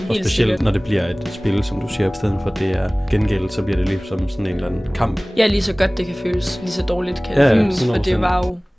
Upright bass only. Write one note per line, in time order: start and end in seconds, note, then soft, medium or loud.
0.28 0.58 F#1 medium
0.60 1.07 B1 loud
1.11 1.24 A1 medium
1.91 2.21 E1 loud
2.23 2.53 E1 loud
2.89 3.19 F#1 medium
3.21 3.68 B1 loud
3.73 3.86 A1 medium
4.52 4.82 F#1 loud
4.84 5.14 E1 medium
5.50 5.80 F#1 medium
5.82 6.29 B1 loud
6.34 6.47 A1 medium
7.12 7.42 E1 loud
7.45 7.75 E1 medium
8.11 8.40 F#1 medium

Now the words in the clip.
Og specielt sikkert. når det bliver et spil, som du siger, i stedet for det er gengæld, så bliver det ligesom sådan en eller anden kamp. Ja, lige så godt det kan føles, lige så dårligt kan Ja, det føles, for 100%. det var jo